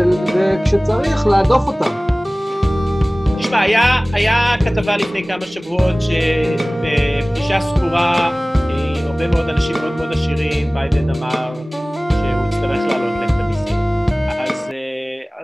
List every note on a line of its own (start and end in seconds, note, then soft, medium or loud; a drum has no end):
0.00 0.11 G#1 medium
0.00 0.09 G#3 medium
0.00 0.92 D#4 medium
0.00 2.63 D#4 medium
0.00 0.10 F4 medium
0.00 0.11 A#4 medium
0.00 2.64 C5 loud
0.09 1.42 D#3 medium
0.09 1.42 G#3 medium
0.09 1.43 F4 medium
0.09 1.43 A#4 medium
0.09 0.16 D5 medium
0.09 closed hi-hat soft
0.18 1.46 F5 medium
0.26 cross-stick loud
0.26 closed hi-hat medium
0.50 muted fingered electric bass stroke soft
0.65 0.98 G1 medium
0.65 kick medium
0.65 closed hi-hat medium
0.89 1.06 F4 medium
0.89 closed hi-hat soft
1.04 1.37 G#1 medium
1.04 1.73 D4 medium
1.04 cross-stick soft
1.04 closed hi-hat medium
1.29 closed hi-hat soft
1.45 1.64 C2 medium
1.45 kick medium
1.45 closed hi-hat medium
1.67 closed hi-hat soft
1.71 1.88 D#4 medium
1.82 2.25 F4 medium
1.82 cross-stick loud
1.82 closed hi-hat medium
2.09 kick medium
2.25 3.78 G4 loud
2.25 open hi-hat soft
2.47 cross-stick soft
2.47 closed hi-hat soft
2.63 3.27 F1 medium
2.63 3.16 F3 medium
2.63 3.17 G#3 medium
2.63 3.16 D#4 medium
2.63 3.17 G4 medium
2.63 3.17 A#4 medium
2.63 kick medium
2.63 closed hi-hat medium
2.86 closed hi-hat soft
3.01 kick medium
3.01 closed hi-hat medium
3.26 4.45 F3 medium
3.26 4.45 G#3 medium
3.26 4.45 D#4 medium
3.26 4.45 G4 medium
3.26 3.32 B4 medium
3.26 kick medium
3.26 closed hi-hat soft
3.34 4.49 C5 medium
3.42 cross-stick loud
3.42 closed hi-hat medium
3.67 muted fingered electric bass stroke soft
3.81 4.23 F1 medium
3.81 closed hi-hat medium
4.05 closed hi-hat soft
4.19 4.54 G1 medium
4.19 closed hi-hat medium
4.46 closed hi-hat soft
4.60 4.80 A#1 medium
4.60 5.65 F3 medium
4.60 5.65 D#4 medium
4.60 5.66 G4 medium
4.60 5.66 G#4 medium
4.60 5.66 A#4 medium
4.60 kick medium
4.60 closed hi-hat medium
4.83 closed hi-hat soft
4.99 cross-stick loud
4.99 closed hi-hat medium
5.23 closed hi-hat soft
5.41 closed hi-hat medium
5.62 closed hi-hat soft
5.79 6.43 A#1 medium
5.79 6.32 A#2 medium
5.79 6.32 F3 medium
5.79 6.21 G#3 medium
5.79 6.32 D#4 medium
5.79 6.33 G4 medium
5.79 6.33 G#4 medium
5.79 6.33 C5 loud
5.79 kick loud
5.79 closed hi-hat medium
6.20 7.41 A#3 medium
6.20 closed hi-hat medium
6.42 7.74 A#2 medium
6.42 7.74 F3 medium
6.42 6.47 D4 soft
6.42 7.75 G4 medium
6.42 7.75 G#4 medium
6.42 7.75 C5 medium
6.42 closed hi-hat soft
6.49 7.78 D#3 medium
6.58 cross-stick loud
6.58 closed hi-hat medium
6.83 muted fingered electric bass stroke soft
6.97 8.36 G#1 medium
6.97 kick medium
6.97 closed hi-hat medium
7.21 closed hi-hat soft
7.35 7.80 D4 medium
7.35 closed hi-hat medium
7.76 8.98 C4 loud
7.76 kick medium
7.76 closed hi-hat medium
7.98 closed hi-hat medium
8.14 cross-stick loud
8.14 closed hi-hat medium
8.55 9.50 D#2 loud
8.55 9.41 D#3 medium
8.55 9.41 D#4 medium
8.55 9.42 F4 medium
8.55 9.42 G4 medium
8.55 9.42 D5 medium
8.55 kick loud
8.55 closed hi-hat medium
8.78 closed hi-hat soft
8.95 11.32 A#3 medium
8.95 closed hi-hat medium
9.18 closed hi-hat soft
9.33 kick medium
9.33 closed hi-hat medium
9.57 10.76 D#3 medium
9.57 10.76 D#4 medium
9.57 10.76 F4 medium
9.57 10.77 G4 medium
9.57 10.77 A#4 medium
9.57 kick medium
9.57 closed hi-hat soft
9.73 cross-stick loud
9.73 closed hi-hat medium
9.97 muted fingered electric bass stroke soft
9.97 closed hi-hat soft
10.12 10.45 D#2 medium
10.12 closed hi-hat medium
10.36 closed hi-hat soft
10.51 10.85 D2 medium
10.51 closed hi-hat medium
10.92 11.11 D#2 medium
10.92 11.97 D#3 medium
10.92 11.97 D#4 medium
10.92 11.97 F4 medium
10.92 11.98 G4 medium
10.92 11.98 D5 medium
10.92 kick medium
10.92 closed hi-hat medium
11.14 closed hi-hat soft
11.30 cross-stick loud
11.30 closed hi-hat medium
11.55 closed hi-hat soft
11.71 11.98 D4 medium
11.71 closed hi-hat medium
11.93 12.51 F4 loud
11.93 closed hi-hat soft
12.10 12.74 G#1 loud
12.10 12.63 G#3 medium
12.10 12.64 D#4 medium
12.10 12.64 F4 medium
12.10 12.64 A#4 medium
12.10 12.65 C5 loud
12.10 kick medium
12.10 closed hi-hat medium
12.51 13.57 F4 loud
12.51 closed hi-hat medium
12.73 14.06 G#3 medium
12.73 14.06 D#4 medium
12.73 14.06 F4 medium
12.73 14.07 A#4 medium
12.73 14.07 C5 medium
12.73 closed hi-hat soft
12.89 cross-stick loud
12.89 closed hi-hat medium
13.15 muted fingered electric bass stroke soft
13.28 13.61 G1 medium
13.28 kick medium
13.28 closed hi-hat medium
13.52 13.73 D#4 medium
13.52 closed hi-hat soft
13.66 14.01 G#1 medium
13.66 closed hi-hat medium
13.71 14.09 F4 loud
14.08 14.27 C2 medium
14.08 14.71 D#4 loud
14.08 kick medium
14.08 closed hi-hat medium
14.30 closed hi-hat soft
14.46 cross-stick loud
14.46 closed hi-hat medium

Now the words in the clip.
וכשצריך, להדוף אותם. תשמע, היה, היה כתבה לפני כמה שבועות שבפגישה סגורה עם הרבה מאוד אנשים מאוד מאוד עשירים, ביידן אמר שהוא יצטרך להעלות להם את המיסים. אז, אה,